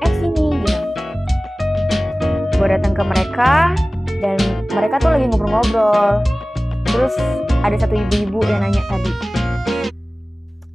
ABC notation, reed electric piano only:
X:1
M:4/4
L:1/8
Q:"Swing 16ths" 1/4=97
K:Bbm
V:1 name="Reed electric piano"
[B,D_FA]3 z4 [B,DFB] | [CEF=A]3 z4 [CEFA] | [B,DFB]3 z4 [B,DFc] | [B,DFd]3 z4 [B,DFB] |]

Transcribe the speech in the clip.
Eh sini gitu. Gue datang ke mereka dan mereka tuh lagi ngobrol-ngobrol. Terus ada satu ibu-ibu yang nanya tadi